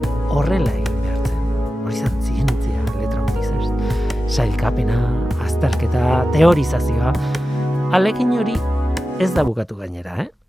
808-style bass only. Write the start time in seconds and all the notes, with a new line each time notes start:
0.04 A1
0.66 A1
1.25 A1
2.06 A1
2.69 C#2
2.88 A1
3.28 G#1
3.90 G#1
5.31 D#2
6.53 C#2
7.15 C#3
8.55 C#2
9.36 C#2